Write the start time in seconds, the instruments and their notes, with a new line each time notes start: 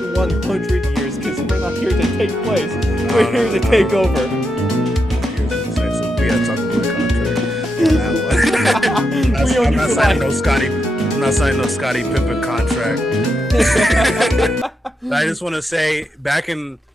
Already playing: fm electric piano F3 D#4 G#4, alto saxophone A#4
0.03 muted clean electric guitar stroke, closed hi-hat
0.15 tuba F1, fm electric piano F3 B3 D#4 G#4, kick, closed hi-hat
0.30 clean electric guitar G#3, kick, closed hi-hat
0.42 tuba A#1, clean electric guitar A#3, alto saxophone G#4, closed hi-hat
0.69 muted clean electric guitar stroke, kick, closed hi-hat
0.83 clean electric guitar C#4, kick, closed hi-hat
0.96 fm electric piano F#3 A#3 D4 G#4, clean electric guitar D4, snare, clap
1.10 tuba C#2
1.22 tuba E1, alto saxophone F#4, muted clean electric guitar stroke, snare, closed hi-hat
1.37 tuba F1, fm electric piano F#3 A#3 D4 G#4, clean electric guitar C#4, closed hi-hat
1.49 tuba F#1, analog synth pad F#3 F4 G#4 A#4, clean electric guitar C#4, alto saxophone A#4, kick, crash
1.63 closed hi-hat
1.76 clean electric guitar A#3, closed hi-hat
1.89 tuba C#2, fm electric piano F#3 A#3 F4 G#4, alto saxophone G#4, muted clean electric guitar stroke, kick, closed hi-hat
2.02 tuba F#2, clean electric guitar A#3, snare, clap
2.17 muted clean electric guitar stroke
2.29 fm electric piano F#3 A#3 F4 G#4, alto saxophone F#4, closed hi-hat
2.43 tuba G#1, clean electric guitar G#3, snare, closed hi-hat
2.55 fm electric piano F#3 A#3 F4 G#4, alto saxophone G#4, closed hi-hat
2.70 tuba F#1, clean electric guitar A#3
2.82 tuba F#2, fm electric piano F#3 A#3 F4 A#4, muted clean electric guitar stroke, kick, closed hi-hat
2.97 clean electric guitar A#3, snare, closed hi-hat
3.09 tuba F#2, clean electric guitar C#4, snare, clap
3.23 closed hi-hat
3.36 tuba C#2, alto saxophone F#4, muted clean electric guitar stroke, snare, open hi-hat
3.50 tuba B1, clean electric guitar C#4, closed hi-hat
3.62 tuba C2, analog synth pad C3 G3 A#3 D#4, fm electric piano D#3 A#3 C4 G4, clean electric guitar C4, alto saxophone A4, kick, closed hi-hat
3.76 fm electric piano D#3 A#3 C4 G4, closed hi-hat
3.89 muted clean electric guitar stroke, closed hi-hat
4.04 tuba C2, clean electric guitar C4, alto saxophone G4, kick, closed hi-hat
4.16 tuba C3, clean electric guitar A#3, snare, clap
4.30 tuba C3, fm electric piano D#3 A#3 C4 G4, muted clean electric guitar stroke, closed hi-hat
4.43 alto saxophone A4, closed hi-hat
4.57 tuba G2, clean electric guitar G#3, closed hi-hat
4.69 tuba B2, fm electric piano F3 B3 D#4 A4, clean electric guitar A3, analog synth pad A3 B3, closed hi-hat
4.85 snare
4.96 muted clean electric guitar stroke, kick, closed hi-hat
5.10 tuba B1, clean electric guitar B3, kick, snare, closed hi-hat
5.23 clean electric guitar C#4, snare, clap
5.37 tuba C#2, kick, closed hi-hat
5.50 tuba G#1, alto saxophone B4, muted clean electric guitar stroke, snare, open hi-hat
5.64 tuba A1, clean electric guitar B3, closed hi-hat
5.76 tuba A#1, analog synth pad A#2 G#3 C#4, clean electric guitar C#4, alto saxophone D#5, kick, closed hi-hat
5.91 closed hi-hat
6.03 clean electric guitar A#3, closed hi-hat
6.17 tuba F2, fm electric piano F3 A#3 C#4 G#4, alto saxophone C#5, muted clean electric guitar stroke, kick, closed hi-hat
6.29 tuba A#2, clean electric guitar A#3, snare, clap
6.44 muted clean electric guitar stroke, closed hi-hat
6.56 fm electric piano F3 A#3 C#4 G#4, alto saxophone A#4, closed hi-hat
6.70 tuba A#1, clean electric guitar G#3, snare, closed hi-hat
6.82 fm electric piano F3 A#3 C#4 G#4, alto saxophone C#5, closed hi-hat
6.97 tuba A#1, clean electric guitar A#3, snare
7.09 fm electric piano A#2 F3 C#4 G4, tuba A#2, muted clean electric guitar stroke, kick, closed hi-hat
7.16 fm electric piano G#4
7.24 clean electric guitar A#3, alto saxophone B4, snare, closed hi-hat
7.36 tuba A#2, clean electric guitar C#4, snare, clap
7.50 closed hi-hat
7.63 alto saxophone G#4, muted clean electric guitar stroke, snare, open hi-hat
7.78 tuba G1, clean electric guitar C#4, closed hi-hat
7.85 alto saxophone C#5
7.89 tuba G#1, fm electric piano F#3 A#3 B3 G#4, clean electric guitar G#3, analog synth pad F#4 G#4 A#5, alto saxophone B4, kick, closed hi-hat
8.04 fm electric piano F#3 A#3 B3 G#4, closed hi-hat
8.16 muted clean electric guitar stroke, closed hi-hat
8.31 tuba G#1, clean electric guitar B3, alto saxophone A#4, kick, closed hi-hat
8.43 tuba G#2, clean electric guitar A#3, snare, clap
8.57 tuba G#2, fm electric piano F#3 A#3 B3 G#4, muted clean electric guitar stroke, closed hi-hat
8.70 alto saxophone G#4, closed hi-hat
8.84 tuba D#2, clean electric guitar G#3, snare, closed hi-hat
8.96 tuba C#3, analog synth pad C#3 B3 F4, fm electric piano F3 B3 C#4 G#4, clean electric guitar B3, closed hi-hat
9.11 closed hi-hat
9.23 muted clean electric guitar stroke, kick, closed hi-hat
9.38 tuba C#2, clean electric guitar C#4, kick, snare, closed hi-hat
9.50 clean electric guitar D#4, snare, clap
9.64 tuba D#2, kick
9.77 tuba E1, alto saxophone F#4, muted clean electric guitar stroke, snare, open hi-hat
9.91 tuba F1, clean electric guitar C#4, closed hi-hat
10.03 tuba F#1, analog synth pad F#3 G#4 A#4 D#5, clean electric guitar C#4, alto saxophone A#4, kick, closed hi-hat
10.17 closed hi-hat
10.30 clean electric guitar A#3, closed hi-hat
10.44 tuba C#2, fm electric piano F#3 A#3 D#4 G#4, alto saxophone G#4, muted clean electric guitar stroke, kick, closed hi-hat
10.57 tuba F#2, clean electric guitar A#3, snare, clap
10.71 muted clean electric guitar stroke, closed hi-hat
10.83 fm electric piano F#3 A#3 D#4 G#4, alto saxophone F#4, closed hi-hat
10.98 tuba G#1, clean electric guitar G#3, snare, closed hi-hat
11.10 fm electric piano F#3 A#3 D#4 G#4, alto saxophone G#4, closed hi-hat
11.24 tuba F#1, clean electric guitar A#3, snare
11.36 tuba F#2, fm electric piano F#3 A#3 D#4 G#4, muted clean electric guitar stroke, kick, closed hi-hat
11.52 clean electric guitar A#3, snare, closed hi-hat
11.63 tuba F#2, clean electric guitar D#4, snare, clap
11.85 alto saxophone F4
11.90 tuba B1, alto saxophone E4, muted clean electric guitar stroke, snare, open hi-hat
12.04 tuba C2, clean electric guitar D#4, closed hi-hat
12.16 tuba C#2, analog synth pad C#3 E3 B3, fm electric piano E3 C#4 D#4 B4, clean electric guitar C#4, kick, closed hi-hat
12.31 fm electric piano E3 C#4 D#4 B4
12.43 muted clean electric guitar stroke, closed hi-hat
12.58 tuba C#2, clean electric guitar C#4, alto saxophone A#4, kick, closed hi-hat
12.70 tuba C#3, clean electric guitar A#3, snare, clap
12.84 tuba C#3, fm electric piano D#3 C#4 D#4 B4, muted clean electric guitar stroke, closed hi-hat
12.90 fm electric piano E3
12.97 alto saxophone G#4, closed hi-hat
13.11 tuba G#2, clean electric guitar G#3, snare, closed hi-hat
13.23 tuba C3, analog synth pad C3 F#3 F#4, fm electric piano F#3 C4 E4 A#4, clean electric guitar A#3, alto saxophone C5, closed hi-hat
13.50 alto saxophone D5, muted clean electric guitar stroke, kick, closed hi-hat
13.65 tuba C2, clean electric guitar C4, kick, snare, closed hi-hat
13.77 clean electric guitar C#4, alto saxophone E5, snare, clap
13.91 tuba D2, kick, closed hi-hat
14.04 tuba A1, alto saxophone A4, muted clean electric guitar stroke, snare, open hi-hat
14.19 clean electric guitar C4, closed hi-hat
14.30 tuba B1, analog synth pad B3 D#4, clean electric guitar C#4, alto saxophone B4, kick, closed hi-hat
14.45 closed hi-hat
14.57 clean electric guitar A#3, closed hi-hat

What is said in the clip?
100 years, because we're not here to take place. We're here know- to take over. Hundred years of excessive. We had to talk about my contract on that one. I'm not, we own I'm you not for signing life. no Scottie. I'm not signing no Scottie Pippen contract. I just want to say, back in